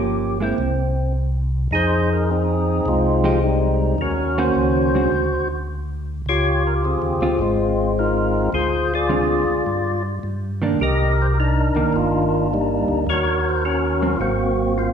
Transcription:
Already playing: G1 F3 A#3 C#4 G4
0.40 G#3 A#3 C4 E4
0.58 C2
1.71 F2 D#4 G#4 C5
2.13 A#4
2.31 C4 D#4 G#4
2.86 C2 G#3 C4 F4
3.24 F3 G#3 D#4 G4
3.43 G3 G#3 D#4
3.98 D#2 C#4 F#4 A#4
4.38 D#3 A#3 C#4 F#4 C5
4.55 C#2
4.95 D3 G#3 C4 F#4
5.12 D2
6.26 C#2 F4 G4 C#5
6.67 A#4
6.84 C4 F4 G#4
7.02 D#2
7.21 D2 C4 F4
7.39 G#1 G#3 C4 F4
7.99 D#4 F4 A#4
8.53 D2 F4 G#4 C5
8.94 F4 G#4 D5
9.09 D3 G#3 C4 F4
9.48 D2
9.66 G2
10.23 G2
10.62 D#3 A#3 D4
10.80 C2 G4 A#4 D#5
11.22 C5
11.34 G4
11.40 D4 D#4 A#4
11.75 C2 D#3 A#3
11.92 G1 A#3 D4 F4
12.53 G3 A#3 D#4
12.88 D2
13.07 D#2 F#4 A#4 C#5
13.49 C5
13.65 C#4 F#4 A#4
14.02 F#3 C4
14.16 G#1 F4
14.21 A#3 C4 F#4
14.78 A#3 C4 F4

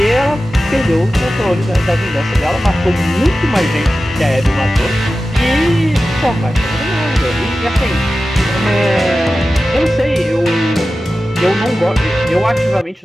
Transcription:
Already playing: A1 A2 E3 A3
0.24 A1 A2 E3
0.54 C2 C3 G3 C4, kick, open hi-hat
0.84 A1 A2 E3
1.14 B1 B2 F#3 B3, kick, snare, open hi-hat
1.44 A1 A2 E3
1.61 snare
1.75 A1 A2 E3 A3, kick, open hi-hat
2.35 E2 E3 B3 E4, kick, open hi-hat
2.64 F2 F3 C4 F4, kick
2.96 open hi-hat
3.25 A1 A2 E3 A3, kick
3.55 snare, open hi-hat
3.85 E2 E3 B3 E4, kick
4.16 A1 A2 E3, open hi-hat
4.45 G2 G3 D4 G4, kick
4.76 A1 A2 E3 A3, kick, open hi-hat
5.06 A1 A2 E3
5.36 C2 C3 G3 C4, kick, open hi-hat
5.66 A1 A2 E3
5.96 B1 B2 F#3 B3, kick, snare, open hi-hat
6.26 A1 A2 E3
6.56 A1 A2 E3 A3, kick, open hi-hat
7.16 E2 E3 B3 E4, kick, open hi-hat
7.75 C2 C3 G3 C4, kick, open hi-hat
8.36 A1 A2 E3 A3, kick, snare, open hi-hat
8.67 C5
8.82 snare
8.96 E2 E3 B3 E4 E5, snare
9.27 D5, mid tom
9.41 floor tom
9.55 A1 A2 E3 A3 C5, kick, ride
9.85 A1, ride
10.15 A1, ride
10.45 A2 E3 A3 B4, ride
10.75 E2 A4, snare, ride
11.06 A1, ride
11.35 A1 A2 E3 A3, ride
11.66 A2 A4, snare, ride
11.96 A1 A2 E3 A3 C5, kick, ride
12.26 A1 C5, ride
12.57 A1, ride

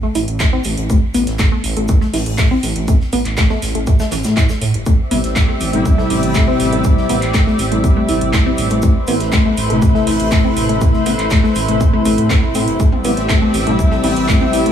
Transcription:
0.03 A3
0.15 A1 E4, open hi-hat, shaker
0.28 A1, closed hi-hat
0.40 A1 A3, kick, snare, clap, closed hi-hat, shaker
0.53 C4
0.64 A1, open hi-hat, shaker
0.77 A1, closed hi-hat
0.90 A1 A3, kick, closed hi-hat, shaker
1.14 A1 B3, open hi-hat, shaker
1.27 A1, snare, closed hi-hat
1.39 A1 A3, kick, snare, clap, closed hi-hat, shaker
1.52 A3
1.64 A1, open hi-hat, shaker
1.77 A1 A3, closed hi-hat
1.88 A1 A3, kick, closed hi-hat, shaker
2.01 A3, snare
2.13 A1 E4, open hi-hat
2.26 A1, closed hi-hat
2.38 A1 A3, kick, snare, clap, closed hi-hat, shaker
2.51 C4
2.63 A1, open hi-hat, shaker
2.76 A1, closed hi-hat
2.88 A1 A3, kick, closed hi-hat, shaker
3.01 snare
3.12 A1 B3, open hi-hat, shaker
3.25 A1, clap, closed hi-hat
3.37 A1 A3, kick, snare, clap, closed hi-hat, shaker
3.50 A3, snare
3.62 A1, snare, open hi-hat, shaker
3.75 A1 A3, closed hi-hat
3.87 A1 A3, kick, closed hi-hat, shaker
3.99 A3, snare, shaker
4.11 A1 E3, snare, open hi-hat, shaker
4.24 A2, snare, closed hi-hat, shaker
4.37 A2 E4, kick, snare, clap, closed hi-hat, shaker
4.49 A3, snare, shaker
4.61 A2, open hi-hat
4.74 G1, closed hi-hat
4.86 A1 A3 C4 G4 D5 E5, kick, closed hi-hat, shaker
5.11 A1 C3 G3 B3 E4, open hi-hat, shaker
5.24 A1, snare, closed hi-hat
5.36 A1 A3, kick, snare, clap, closed hi-hat, shaker
5.48 A3
5.61 A1, open hi-hat, shaker
5.73 A1 C3 G3 A3 E4, closed hi-hat
5.85 A1, kick, closed hi-hat, shaker
5.98 A3, snare
6.10 A1 E4, open hi-hat
6.23 A1, closed hi-hat
6.35 A1 A3, kick, snare, clap, closed hi-hat, shaker
6.48 C4
6.60 A1, open hi-hat, shaker
6.73 A1 A3, closed hi-hat
6.84 A1 A3, kick, closed hi-hat, shaker
6.98 snare
7.09 A1 C3 G3 B3 E4, open hi-hat, shaker
7.22 A1, clap, closed hi-hat
7.34 A1 A3, kick, snare, clap, closed hi-hat, shaker
7.47 A3, snare
7.59 A1, open hi-hat, shaker
7.72 A1 C3 G3 A3 E4, closed hi-hat
7.84 A1, kick, closed hi-hat, shaker
7.97 A3
8.09 A1 E4, open hi-hat, shaker
8.21 A1, closed hi-hat
8.33 A1 A3, kick, snare, clap, closed hi-hat, shaker
8.46 C4
8.58 A1, open hi-hat, shaker
8.70 A1 A3, closed hi-hat
8.82 A1 A3 E4 B4 C5, kick, closed hi-hat, shaker
9.07 A1 C3 A3 B3 E4, open hi-hat, shaker
9.20 A1, snare, closed hi-hat
9.32 A1 A3, kick, snare, clap, closed hi-hat, shaker
9.45 A3
9.57 A1, open hi-hat, shaker
9.70 A1 C3 A3 E4, closed hi-hat
9.82 A1, kick, closed hi-hat, shaker
9.95 A3, snare
10.07 A1 E4, open hi-hat
10.20 A1, closed hi-hat
10.32 A1 A3, kick, snare, clap, closed hi-hat, shaker
10.44 C4
10.57 A1, open hi-hat, shaker
10.69 A1 A3, closed hi-hat
10.81 A1 A3, kick, closed hi-hat, shaker
10.93 snare
11.06 A1 C3 A3 B3 E4, open hi-hat, shaker
11.19 A1, clap, closed hi-hat
11.31 A1 A3, kick, snare, clap, closed hi-hat, shaker
11.44 A3, snare
11.55 A1, open hi-hat, shaker
11.68 A1 C3 A3 E4, closed hi-hat
11.81 A1, kick, closed hi-hat, shaker
11.93 A3
12.05 A1 A3, open hi-hat, shaker
12.18 A2, closed hi-hat
12.30 A2 C4, kick, snare, clap, closed hi-hat, shaker
12.43 A3
12.55 A2 C4, open hi-hat, shaker
12.68 G1, closed hi-hat
12.80 A1 A3 C4 G4 D5 E5, kick, closed hi-hat, shaker
12.92 mid tom
13.04 A1 C3 G3 B3 E4, open hi-hat, shaker
13.17 A1, snare, closed hi-hat
13.29 A1 A3, kick, snare, clap, closed hi-hat, mid tom, shaker
13.42 A3
13.54 A1, open hi-hat, shaker
13.67 A1 C3 G3 A3 E4, closed hi-hat, mid tom
13.79 A1, kick, closed hi-hat, shaker
13.91 A3, snare
14.04 A1 E4, mid tom, open hi-hat
14.16 A1, closed hi-hat
14.28 A1 A3, kick, snare, clap, closed hi-hat, shaker
14.41 C4, mid tom
14.53 A1, open hi-hat, shaker
14.66 A1 A3, closed hi-hat

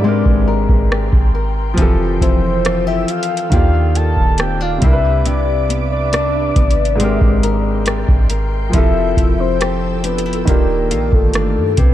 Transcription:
Already playing: G#2 C3 B3 D4 D5
0.00 G#2 G#3 C4
0.04 G#3 G4 A#4 G5 C6
0.26 G#1, kick
0.48 A#4
0.69 G#1, kick
0.91 G4, cross-stick
1.13 G#1, kick
1.35 A#4
1.74 F3 C4 A4, closed hi-hat
1.78 F1 E3 F3 G4 E6, kick
1.82 A4
2.21 F1 E4 C5, kick, closed hi-hat
2.65 F4, cross-stick, closed hi-hat
2.87 G4 E5
3.08 F5, closed hi-hat
3.23 closed hi-hat
3.37 closed hi-hat
3.50 D#2 D#3 A#3 D4 F4 G4 F5 D6, kick, closed hi-hat
3.54 G4
3.95 F4 A5, closed hi-hat
4.17 D#1, kick
4.38 C4 G5, cross-stick, closed hi-hat
4.61 D4 F5
4.78 C3 G3, closed hi-hat
4.82 C2 C3 D4 E4 B4 E5, kick
4.86 A#4
4.93 B4
5.26 C3 D5, closed hi-hat
5.69 B3, closed hi-hat
5.92 D5
6.13 D4, cross-stick, closed hi-hat
6.56 G#1 B3, kick, closed hi-hat
6.71 closed hi-hat
6.85 closed hi-hat
6.96 G#2 G#3
7.00 G#3 C4 G4 A#4 G5 C6, closed hi-hat
7.04 A#4
7.21 G#1, kick
7.43 A#4, closed hi-hat
7.86 G4, cross-stick, closed hi-hat
8.08 G#1, kick
8.30 A#4, closed hi-hat
8.69 F3 C4 A4 E6, closed hi-hat
8.74 F1 F3 E4 G4 E5, kick
8.78 A4
9.17 F1 E4, kick, closed hi-hat
9.40 C5
9.60 G4, cross-stick, closed hi-hat
10.04 D4 B4, closed hi-hat
10.18 closed hi-hat
10.26 E4
10.33 closed hi-hat
10.45 D#1 D#3 A#3 D4 F4 G4 A#4 F5 D6, kick, closed hi-hat
10.49 G4
10.91 A#1 F4, closed hi-hat
11.12 G1 A4, kick
11.34 D4, cross-stick, closed hi-hat
11.57 G2
11.77 C2 C3 B4, kick, closed hi-hat

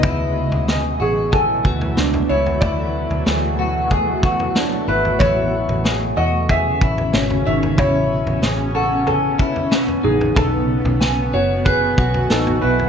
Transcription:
Already playing: B2 B4 D#5 F#5
0.03 D2 E3 F#3 A3 E4, kick, floor tom
0.52 D2, floor tom
0.68 G#4, snare
1.00 A1 F#4 G#4
1.32 A4 G#5, kick, floor tom
1.64 D2 F#4, kick
1.81 floor tom
1.97 C#2 D4, snare
2.14 floor tom
2.29 C#2 E4 C#5
2.46 floor tom
2.61 D2 E4 F#4 D5, kick, floor tom
3.11 D2, floor tom
3.26 D2 G#4, snare
3.59 F#4
3.91 G#4, kick, floor tom
4.23 F#4, kick
4.40 floor tom
4.55 D4, snare
4.88 G#1 E4 B4
5.05 floor tom
5.19 A1 C#3 C#4 E4 C#5, kick, floor tom
5.69 A1, floor tom
5.84 G#4, snare
6.17 E2 F#4 D#5
6.49 G#4 E5, kick, floor tom
6.81 A1 E4, kick
6.98 floor tom
7.13 G#1 C#4 F#4, snare
7.30 floor tom
7.46 G#1 D#3 E5
7.63 floor tom
7.78 A1 B3 E4 C#5, kick, floor tom
8.27 A1, floor tom
8.42 A1 G#4, snare
8.75 F#4 A4
9.07 A4 G#5, floor tom
9.39 E4, kick
9.56 floor tom
9.71 C#4, snare
9.88 floor tom
10.03 A1 D#4 G#4
10.21 floor tom
10.36 B1 B2 F#3 A3 D#4 F#4 A4, kick, floor tom
10.85 B1, floor tom
11.01 G#5, snare
11.33 F#1 F#4 C#5
11.65 G#4 B4 G#5, kick, floor tom
11.89 B4
11.98 B1 F#4, kick
12.14 floor tom
12.30 A1 D#4 A4, snare
12.47 floor tom
12.62 B1 E4 B4
12.79 floor tom

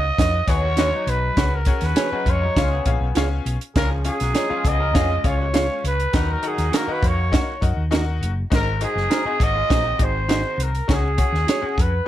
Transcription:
Already playing: D#5
0.18 F2 D#4 F#4 B4 C#5 D#5, kick, snare, closed hi-hat
0.45 D#2 B3 D#4 F#4 G#4 B4 C#5, kick, closed hi-hat
0.49 D#5
0.63 A#3 F#4
0.77 G#3 D#4 F4 F#4 B4 C#5 D#5, snare, closed hi-hat
0.92 F#3 D#4
1.07 B1 B4, closed hi-hat
1.37 C#2 C#3 C#4 F#4 G#4 C#5 F#5, kick, snare, closed hi-hat
1.53 A#4
1.65 C#4 F#4 G#4 C#5 F#5, kick, closed hi-hat
1.81 D#2 B4, snare, closed hi-hat
1.85 B4
1.95 F3 C#4 F#4 G#4 C#5, snare, closed hi-hat
2.12 F#3 C#4 D#4 F#4 G#4 C#5 F#5, muted fingered electric bass stroke
2.26 F2 G#3 F4 C#5, kick, closed hi-hat
2.30 C#5
2.42 F#3 D#4
2.56 C#2 C#3 G#3 C#4 F4 G#4 C#5 F5, kick, snare, closed hi-hat
2.71 B3 G#4
2.86 A#1 C#4 F4 G#4 C#5 F5, kick, closed hi-hat
3.00 B1
3.15 C#2 C#4 F4 G#4 C#5 F5, snare, closed hi-hat
3.46 B1, closed hi-hat
3.61 closed hi-hat
3.75 C#2 F3 C#4 F4 G#4 A#4 C#5 F5, kick, snare, closed hi-hat
4.05 C#4 F4 G#4 C#5 F5, closed hi-hat
4.20 B1 A#3 F#4 A#4, snare, closed hi-hat
4.34 F3 C#4 D#4 F4 G#4 C#5, snare, closed hi-hat
4.49 G#3 C#4 F4 G#4 C#5 F5, muted fingered electric bass stroke
4.64 C#2 B3 G#4 D#5, kick, closed hi-hat
4.80 C#4 A#4
4.94 F2 C#3 F3 B3 C#4 F4 G#4 C#5 F5, kick, snare, closed hi-hat
5.09 G#3 F4
5.23 C#2 G#3 C#4 F4 G#4 C#5 F5, kick, closed hi-hat
5.27 C#5
5.53 C#4 F4 G#4 C#5 F5, snare, closed hi-hat
5.83 C#2 B4, closed hi-hat
6.00 closed hi-hat
6.13 D#2 D#3 F#3 D#4 F#4 A#4 D#5 F#5, kick, snare, closed hi-hat
6.28 A#4
6.43 D#4 F#4 G#4 A#4 D#5 F#5, closed hi-hat
6.47 G#4
6.58 D#2, snare, closed hi-hat
6.72 D#3 A#3 D#4 F#4 A#4, snare, closed hi-hat
6.76 A#4
6.87 D#4 F#4 A#4 B4 D#5 F#5, muted fingered electric bass stroke
6.92 B4
7.02 F2 C#5, kick, closed hi-hat
7.07 C#5
7.31 D#4 F#4 A#4 D#5 F#5, kick, snare, closed hi-hat
7.61 F#2 D#4 F#4 A#4 D#5 F#5, kick, closed hi-hat
7.77 D#2
7.91 D#4 F#4 A#4 D#5 F#5, snare, closed hi-hat
8.21 F#1, closed hi-hat
8.50 G#1 G#2 D#4 F#4 G#4 A#4 C5 D#5, kick, snare, closed hi-hat
8.55 A#4
8.80 D#4 F#4 G#4 C5 D#5, closed hi-hat
8.95 F#1, snare
9.10 D#4 F#4 A#4 C5, snare, closed hi-hat
9.25 C4 D#4 F#4 G#4 C5 D#5, muted fingered electric bass stroke
9.40 G#1 A#3 F#4 D#5, kick, closed hi-hat
9.55 G#3 F4
9.70 A#1 F#3 D#4 F#4 G#4 C5 D#5, kick, snare, closed hi-hat
9.85 D#3 C4
9.99 G#1 D#4 F#4 G#4 C5 D#5, kick, closed hi-hat
10.03 C5
10.28 D#4 F#4 G#4 C5 D#5, snare, closed hi-hat
10.58 C2 A#4, closed hi-hat
10.63 A#4
10.75 closed hi-hat
10.88 C#2 C#3 C#4 F#4 G#4 C#5 F#5, kick, snare, closed hi-hat
10.93 G#4
11.17 C#4 F#4 G#4 C#5 F#5, kick, closed hi-hat
11.32 D#2, snare
11.47 F#4 G#4 C#5, snare, closed hi-hat
11.62 C#4 F#4 G#4 C#5 F#5, muted fingered electric bass stroke
11.77 F2 B4, kick, closed hi-hat

